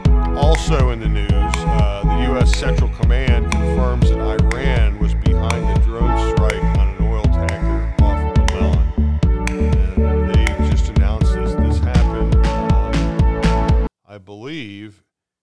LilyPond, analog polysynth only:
\new Staff \with { instrumentName = "Analog polysynth" } { \time 4/4 \key a \major \tempo 4 = 121 <e b gis'>4~ <e b gis'>16 r4 r16 <e b gis'>4 r8 | <e b gis'>4~ <e b gis'>16 r4 r16 <e b gis'>4 r8 | <e cis' a'>4~ <e cis' a'>16 r4 r16 <e cis' a'>4 r8 | <e cis' a'>4~ <e cis' a'>16 r4 r16 <e cis' e'>4 r8 |
<fis d' a'>4~ <fis d' a'>16 r4 r16 <fis d' a'>4 r8 | <fis d' a'>4~ <fis d' a'>16 r4 r16 <fis d' a'>4 r8 | <e cis' a'>8 r16 <e cis' a'>4~ <e cis' a'>16 r8 <e cis' a'>4 r8 | }